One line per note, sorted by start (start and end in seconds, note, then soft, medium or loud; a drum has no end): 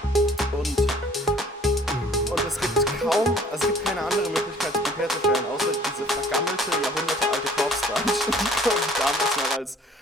0.04 0.35 C#2 medium
0.15 0.25 G#4 medium
0.15 open hi-hat medium
0.28 closed hi-hat medium
0.40 0.72 C#2 loud
0.40 0.44 G#4 medium
0.40 kick loud
0.40 clap medium
0.40 closed hi-hat soft
0.65 open hi-hat loud
0.78 1.09 C#2 medium
0.78 0.86 G#4 medium
0.78 closed hi-hat medium
0.90 kick loud
0.90 clap medium
0.90 closed hi-hat soft
1.03 1.08 B4 medium
1.14 open hi-hat medium
1.27 1.36 G#1 medium
1.27 1.33 G#4 loud
1.27 closed hi-hat medium
1.39 kick loud
1.39 clap medium
1.39 closed hi-hat soft
1.64 1.96 C#2 loud
1.64 1.73 G#4 medium
1.64 open hi-hat loud
1.77 closed hi-hat medium
1.89 1.93 G#5 medium
1.89 kick loud
1.89 clap medium
1.89 closed hi-hat soft
2.02 2.33 B1 medium
2.14 2.23 G#4 medium
2.14 open hi-hat medium
2.27 closed hi-hat medium
2.38 2.71 F#1 loud
2.38 2.42 G#4 medium
2.38 kick loud
2.38 clap medium
2.38 closed hi-hat soft
2.63 clap medium
2.63 open hi-hat loud
2.76 3.08 F#1 medium
2.76 2.85 G#4 medium
2.76 closed hi-hat medium
2.88 kick loud
2.88 clap medium
2.88 closed hi-hat soft
3.01 3.07 B4 medium
3.13 clap medium
3.13 open hi-hat medium
3.26 3.34 F#2 medium
3.26 3.31 G#4 loud
3.26 closed hi-hat medium
3.38 kick loud
3.38 clap medium
3.38 closed hi-hat soft
3.62 3.94 F#1 loud
3.62 3.72 G#4 medium
3.62 clap medium
3.62 open hi-hat loud
3.75 closed hi-hat medium
3.87 3.91 G#5 medium
3.87 kick loud
3.87 clap medium
3.87 closed hi-hat medium
4.00 4.32 F#1 medium
4.12 4.21 G#4 medium
4.12 clap medium
4.12 open hi-hat medium
4.25 closed hi-hat medium
4.37 4.69 F#1 loud
4.37 4.41 G#4 medium
4.37 kick loud
4.37 clap medium
4.37 closed hi-hat medium
4.61 clap medium
4.61 open hi-hat loud
4.75 5.06 F#1 medium
4.75 4.83 G#4 medium
4.75 closed hi-hat medium
4.86 kick loud
4.86 clap medium
4.86 closed hi-hat soft
4.99 5.05 B4 medium
5.11 clap medium
5.11 open hi-hat medium
5.24 5.33 F#2 medium
5.24 5.30 G#4 loud
5.24 closed hi-hat medium
5.36 kick loud
5.36 clap medium
5.36 closed hi-hat medium
5.61 5.93 F#1 loud
5.61 5.70 G#4 medium
5.61 clap medium
5.61 open hi-hat loud
5.74 closed hi-hat medium
5.85 5.89 G#5 medium
5.85 kick loud
5.85 clap medium
5.85 closed hi-hat medium
5.99 6.30 F#1 medium
6.10 6.20 G#4 medium
6.10 clap medium
6.10 open hi-hat medium
6.23 closed hi-hat medium
6.35 6.67 B1 loud
6.35 6.39 G#4 medium
6.35 kick loud
6.35 clap medium
6.35 closed hi-hat medium
6.48 clap medium
6.60 clap medium
6.60 open hi-hat loud
6.73 7.04 B1 medium
6.73 6.81 G#4 medium
6.73 clap medium
6.73 closed hi-hat medium
6.85 kick loud
6.85 clap medium
6.85 closed hi-hat medium
6.98 7.03 B4 medium
6.98 clap medium
7.09 clap loud
7.09 open hi-hat medium
7.22 7.31 F#1 medium
7.22 7.28 G#4 loud
7.22 clap medium
7.22 closed hi-hat medium
7.34 kick loud
7.34 clap medium
7.34 closed hi-hat medium
7.47 clap medium
7.59 7.91 B1 loud
7.59 7.68 G#4 medium
7.59 clap loud
7.59 open hi-hat loud
7.72 clap medium
7.72 closed hi-hat medium
7.84 7.87 G#5 medium
7.84 kick loud
7.84 clap loud
7.84 closed hi-hat medium
7.97 8.28 B1 loud
7.97 clap medium
8.08 8.18 G#4 medium
8.08 clap loud
8.08 open hi-hat medium
8.22 clap medium
8.22 closed hi-hat medium
8.33 8.66 B1 loud
8.33 8.37 G#4 medium
8.33 kick loud
8.33 clap loud
8.33 closed hi-hat medium
8.40 clap medium
8.46 clap medium
8.52 clap medium
8.58 clap loud
8.58 open hi-hat loud
8.65 clap medium
8.71 9.03 B1 medium
8.71 8.80 G#4 medium
8.71 clap medium
8.71 closed hi-hat medium
8.77 clap medium
8.83 kick loud
8.83 clap loud
8.83 closed hi-hat medium
8.90 clap medium
8.96 9.02 B4 medium
8.96 clap medium
9.02 clap medium
9.08 kick medium
9.08 clap loud
9.08 open hi-hat medium
9.14 clap medium
9.21 9.29 F#1 medium
9.21 9.26 G#4 loud
9.21 clap loud
9.21 closed hi-hat medium
9.27 clap loud
9.33 kick loud
9.33 clap loud
9.33 closed hi-hat medium
9.39 clap medium
9.46 clap medium
9.52 clap medium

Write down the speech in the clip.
Und, und es gibt kaum, es gibt keine andere Möglichkeit, Spook herzustellen, außer diese vergammelte, jahrhundertealte Korbstarch, die quasi damals mal als